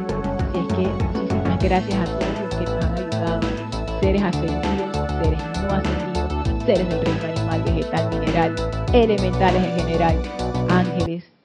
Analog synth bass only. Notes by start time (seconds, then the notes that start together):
0.09 F#1
0.24 F#1
0.39 F#1
0.70 F#2
0.85 F#1
1.00 F#1
1.30 F#1
1.46 F#1
1.61 A1
1.91 A1
2.06 A1
2.21 A1
2.52 A1
2.67 A1
2.82 A1
3.12 A2
3.27 A1
3.42 A1
3.73 A1
3.88 A1
4.03 D2
4.33 D2
4.48 D2
4.64 D2
4.94 D2
5.09 D2
5.24 D2
5.54 D1
5.70 D2
5.85 D2
6.15 D2
6.30 D2
6.45 A1
6.76 A1
6.91 A1
7.06 A1
7.36 A1
7.51 A1
7.67 A1
7.97 A2
8.12 A1
8.27 A1
8.58 A1
8.73 A1
8.88 B1
9.18 B1
9.33 B1
9.48 B1
9.78 B1
9.94 B1
10.09 B1
10.39 B1
10.54 B1
10.70 B1
11.00 F#1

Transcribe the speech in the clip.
Así es que muchísimas gracias a todos los que nos han ayudado, seres ascendidos, seres no ascendidos, seres del reino animal, vegetal, mineral, elementales en general, ángeles,